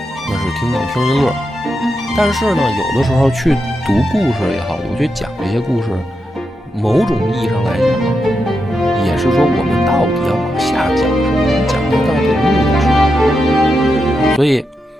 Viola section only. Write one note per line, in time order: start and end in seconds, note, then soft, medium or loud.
0.73 0.81 A3 soft
0.73 0.81 C4 soft
1.65 1.73 A#3 soft
1.65 1.73 D4 soft
2.56 2.64 A#3 soft
2.56 2.64 C4 soft
3.48 3.56 A#3 soft
3.48 3.57 C4 soft
4.41 4.49 F3 soft
4.41 4.49 D#4 soft
5.38 5.46 F3 soft
5.38 5.46 D4 soft
6.36 6.44 F3 soft
6.36 6.44 D4 soft
6.84 7.17 F3 medium
7.20 7.31 A3 soft
7.32 7.67 A#3 medium
7.67 7.71 D4 medium
7.78 8.00 C4 medium
8.01 8.23 A#3 medium
8.24 8.47 A3 medium
8.47 8.70 G3 medium
8.70 9.06 F3 medium
9.05 9.17 D#3 soft
9.18 9.52 F3 medium
9.53 9.64 G3 medium
9.65 10.32 F3 medium
10.56 10.98 C4 soft
10.56 11.88 D#4 medium
11.01 12.37 A3 medium
11.90 12.37 C4 medium
12.36 12.82 G3 medium
12.36 12.81 D4 medium
12.81 13.28 B3 medium
12.81 13.28 F4 medium
13.27 13.51 C4 medium
13.27 13.73 D#4 medium
13.49 14.18 A#3 medium
13.73 13.96 G4 medium
13.96 14.19 F4 medium
14.19 14.36 A3 medium
14.19 14.36 D#4 medium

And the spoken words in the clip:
那是听众听一乐。嗯但是呢，有的时候去读故事也好，我去讲这些故事，某种意义上来讲，也是说我们到底要往下讲什么，我们讲它到底目的是什么。所以，